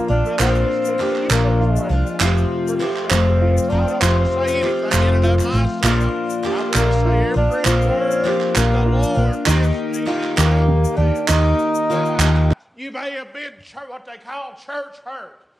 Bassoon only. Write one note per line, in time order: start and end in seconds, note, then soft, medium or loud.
0.10 0.41 D4 loud
0.39 1.30 C4 loud
1.32 1.95 A#3 medium
3.10 3.71 C4 medium
3.69 4.02 D4 loud
4.00 4.90 C4 loud
4.91 5.56 C4 medium
6.78 7.32 A#3 medium
7.37 7.64 D4 loud
7.65 8.59 C4 loud
8.57 9.25 A#3 medium
10.38 10.95 A#3 medium
10.97 11.29 D4 medium
11.28 12.53 D#4 loud